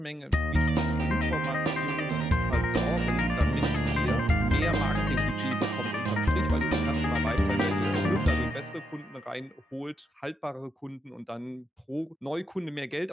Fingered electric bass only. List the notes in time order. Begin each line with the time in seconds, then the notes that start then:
0.33 D#2
0.55 D#2
2.31 A#1
2.53 A#1
2.75 A#1
3.41 D2
4.29 G#1
4.51 G#1
6.28 D#2
6.50 D#2
6.71 D#2
7.38 G2
8.26 D#2